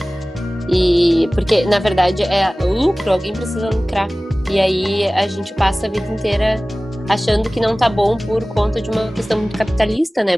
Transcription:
Already playing: picked electric bass C#2, clean electric guitar A#3 F#4, tine electric piano D#4 F#4 A#4 C#5
0.00 clean electric guitar D#4, cross-stick
0.21 shaker
0.35 picked electric bass A#1, clean electric guitar A#3, closed hi-hat, tambourine, shaker
0.60 shaker
0.72 picked electric bass B1, tine electric piano D#4 F#4 A#4 D5, kick, closed hi-hat, tambourine, shaker
0.80 tine electric piano D#5
0.96 shaker
1.10 clean electric guitar A#3, closed hi-hat, tambourine, shaker
1.32 picked electric bass G#1, kick, shaker
1.46 picked electric bass A#1, clean electric guitar D#4, cross-stick, closed hi-hat, tambourine, shaker
1.71 shaker
1.83 picked electric bass C#2, clean electric guitar F#4, closed hi-hat, tambourine, shaker
2.07 tambourine, shaker
2.21 clean electric guitar D#4, closed hi-hat, tambourine, shaker
2.44 tambourine, shaker
2.58 picked electric bass B1, tine electric piano D#4 F#4 A#4 C#5, clean electric guitar F#4, kick, closed hi-hat, tambourine, shaker
2.82 tambourine, shaker
2.96 picked electric bass C#2, clean electric guitar D#4, cross-stick, closed hi-hat, tambourine, shaker
3.20 shaker
3.34 picked electric bass D#2, clean electric guitar A#3, closed hi-hat, tambourine, shaker
3.59 shaker
3.69 picked electric bass E2, tine electric piano D#4 F#4 G#4 B4, kick, closed hi-hat, tambourine, shaker
3.94 shaker
4.09 clean electric guitar B3, closed hi-hat, tambourine, shaker
4.30 picked electric bass C#2, kick, tambourine, shaker
4.45 picked electric bass D#2, clean electric guitar D#4, cross-stick, closed hi-hat, tambourine, shaker
4.69 shaker
4.83 picked electric bass F#2, clean electric guitar G#4, cross-stick, closed hi-hat, tambourine, shaker
5.05 tambourine, shaker
5.20 clean electric guitar D#4, closed hi-hat, tambourine, shaker
5.42 tambourine, shaker
5.57 picked electric bass E2, tine electric piano D#4 F#4 G#4 C#5, clean electric guitar G#4, kick, closed hi-hat, tambourine, shaker
5.80 tambourine, shaker
5.94 picked electric bass B1, clean electric guitar D#4, cross-stick, closed hi-hat, tambourine, shaker
6.18 shaker
6.31 picked electric bass B1, clean electric guitar B2, tine electric piano D#4 F#4 G#4 C#5, kick, closed hi-hat, tambourine, shaker
6.57 shaker
6.69 clean electric guitar B2, closed hi-hat, tambourine, shaker
6.92 shaker
7.05 clean electric guitar F#3, closed hi-hat, tambourine, shaker
7.29 picked electric bass B1, kick, shaker
7.44 picked electric bass G#1, clean electric guitar G#3, cross-stick, closed hi-hat, tambourine, shaker
7.67 shaker
7.81 picked electric bass A#1, clean electric guitar D#4, closed hi-hat, tambourine, shaker
8.04 tambourine, shaker
8.18 clean electric guitar G#3, closed hi-hat, tambourine, shaker
8.40 tambourine, shaker
8.55 picked electric bass B1, tine electric piano D#4 F#4 G#4 C#5, clean electric guitar D#4, kick, closed hi-hat, tambourine, shaker
8.78 shaker
8.93 picked electric bass A#1, clean electric guitar G#3, snare, closed hi-hat, tambourine, shaker
9.15 snare, shaker
9.30 picked electric bass A#1, clean electric guitar F#3, snare, closed hi-hat, tambourine, shaker
9.54 snare, shaker
9.66 picked electric bass B1, tine electric piano D#4 F#4 G#4 C#5, kick, closed hi-hat, shaker
9.90 shaker

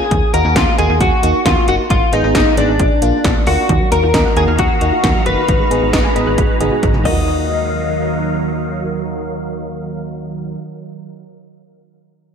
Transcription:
Already playing: clean electric guitar G#4
0.11 fm bass D#2, kick, closed hi-hat
0.33 fm bass D#2, fm electric piano A#3 D#4 F#4, clean electric guitar A#4, closed hi-hat
0.45 fm bass D#2, fm electric piano A#3 D#4 F#4
0.56 fm bass D#2, clean electric guitar F4, kick, snare, closed hi-hat
0.78 fm bass D#2, fm electric piano A#3 D#4 F#4, clean electric guitar G#4, closed hi-hat
0.90 fm bass D#2
1.01 fm bass D#2, clean electric guitar F#4, kick, closed hi-hat
1.23 fm bass D#2, fm electric piano A#3 D#4 F#4, closed hi-hat
1.46 fm bass D#2, clean electric guitar F4, kick, snare, closed hi-hat
1.68 fm bass F#1, fm electric piano A#3 D#4 F#4, clean electric guitar F#4, closed hi-hat
1.90 fm bass G#1, clean electric guitar F4, kick, closed hi-hat
2.13 fm bass G#1, fm electric piano B3 D#4 G#4, clean electric guitar D#4, closed hi-hat
2.24 fm bass G#1, fm electric piano B3 D#4 G#4
2.35 fm bass G#1, clean electric guitar D#4, kick, snare, closed hi-hat
2.57 fm bass G#1, fm electric piano B3 D#4 G#4, clean electric guitar D4, closed hi-hat
2.68 fm bass G#1
2.79 fm bass A#1, kick, closed hi-hat
3.02 fm bass A#1, fm electric piano A#3 D4 F4, closed hi-hat
3.24 fm bass A#1, kick, snare, closed hi-hat
3.47 fm bass D2, fm electric piano A#3 D4 F4, clean electric guitar F#4, open hi-hat
3.69 fm bass D#2, string machine D#3 D#4 F#4 F5 A#5, synth arpeggio sound D#3, kick, closed hi-hat
3.81 synth arpeggio sound F#3
3.92 fm bass D#2, fm electric piano A#3 D#4 F#4, synth arpeggio sound A#3, clean electric guitar A#4, closed hi-hat
4.03 fm bass D#2, synth arpeggio sound F4
4.14 fm bass D#2, synth arpeggio sound D#5, kick, snare, closed hi-hat
4.25 synth arpeggio sound F#5
4.36 fm bass D#2, fm electric piano A#3 D#4 F#4, clean electric guitar G#4, synth arpeggio sound A#5, closed hi-hat
4.48 fm bass D#2, synth arpeggio sound F6
4.59 fm bass D#2, clean electric guitar F#4, synth arpeggio sound A#5, kick, closed hi-hat
4.81 fm bass D#2, fm electric piano A#3 D#4 F#4, synth arpeggio sound D#5, closed hi-hat
4.93 synth arpeggio sound F4
5.04 fm bass D#2, synth arpeggio sound A#3, kick, snare, closed hi-hat
5.15 synth arpeggio sound F#3
5.26 fm bass F#1, synth arpeggio sound D#3, fm electric piano A#3 D#4 F#4, clean electric guitar B4, closed hi-hat
5.48 fm bass G#1, synth arpeggio sound D#3, string machine G#3 B4, kick, closed hi-hat
5.60 synth arpeggio sound G#3
5.71 fm bass G#1, fm electric piano B3 D#4 G#4, synth arpeggio sound B3, closed hi-hat
5.82 fm bass G#1, synth arpeggio sound F#4
5.93 fm bass G#1, synth arpeggio sound D#5, kick, snare, closed hi-hat
6.05 synth arpeggio sound G#5
6.16 fm bass G#1, fm electric piano B3 D#4 G#4, synth arpeggio sound B5, closed hi-hat
6.27 fm bass G#1, synth arpeggio sound F#6
6.38 fm bass G#1, synth arpeggio sound B5, kick, closed hi-hat, high tom
6.60 fm bass G#1, fm electric piano B3 D#4 G#4, synth arpeggio sound D#5, closed hi-hat, mid tom
6.72 synth arpeggio sound F#4
6.83 fm bass G#1, synth arpeggio sound B3, kick, closed hi-hat, mid tom
6.94 synth arpeggio sound G#3, mid tom
6.99 synth arpeggio sound D#3 F#3
7.03 fm bass D#2, string machine D#3 F#3 D#4 A#4 F5, fm electric piano A#3 D#4 F#4, synth arpeggio sound A#3, clean electric guitar D#5, kick, crash
7.11 synth arpeggio sound F4

